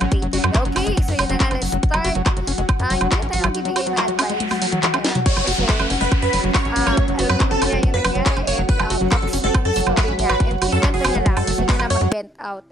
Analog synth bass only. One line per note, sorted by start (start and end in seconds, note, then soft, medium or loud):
0.01 0.07 A1 medium
0.22 0.29 F#1 medium
0.33 0.39 F#1 loud
0.44 0.50 F#2 medium
0.65 0.72 F#1 medium
0.76 0.82 F#1 loud
0.87 0.93 F#1 medium
1.08 1.14 F#2 medium
1.19 1.25 F#1 loud
1.29 1.36 F#1 medium
1.51 1.57 F#1 medium
1.62 1.68 F#1 medium
1.72 1.79 F#1 medium
1.94 2.00 F#1 medium
2.05 2.11 F#1 loud
2.15 2.22 F#1 medium
2.37 2.43 F#1 medium
2.47 2.54 F#1 loud
2.58 2.64 F#1 medium
2.79 2.86 F#2 medium
2.90 2.97 F#1 loud
3.01 3.07 F#1 medium
3.22 3.29 A1 medium
3.33 3.39 A1 loud
3.44 3.50 A1 medium
5.37 5.43 F#1 medium
5.47 5.54 F#1 loud
5.58 5.64 F#1 medium
5.79 5.86 F#1 medium
5.90 5.97 F#1 loud
6.01 6.07 F#1 medium
6.22 6.29 F#2 medium
6.33 6.39 F#1 loud
6.44 6.50 F#1 loud
6.65 6.72 A1 medium
6.76 6.82 A1 loud
6.87 6.93 A1 medium
7.08 7.14 F#1 medium
7.19 7.25 F#1 loud
7.29 7.36 F#2 medium
7.51 7.57 F#1 medium
7.62 7.68 F#1 loud
7.72 7.79 F#1 medium
7.94 8.00 F#2 medium
8.04 8.11 F#1 loud
8.15 8.21 F#1 medium
8.37 8.43 F#1 medium
8.47 8.54 F#1 loud
8.58 8.64 F#1 medium
8.80 8.86 F#1 medium
8.90 8.97 F#1 loud
9.01 9.07 F#1 medium
9.22 9.29 F#1 medium
9.33 9.39 F#1 loud
9.44 9.50 F#1 medium
9.65 9.71 F#2 medium
9.76 9.82 F#1 loud
9.87 9.93 F#1 medium
10.08 10.14 A1 medium
10.19 10.25 A1 loud
10.29 10.36 A1 medium
10.51 10.57 F#1 medium
10.62 10.68 F#1 loud
10.72 10.79 F#2 medium
10.94 11.00 F#1 medium
11.04 11.11 F#1 loud
11.15 11.21 F#1 medium
11.37 11.43 F#2 medium
11.47 11.54 F#1 loud
11.58 11.64 F#1 medium
11.79 11.86 G#1 medium
11.90 11.97 F#2 loud
12.01 12.07 F#2 medium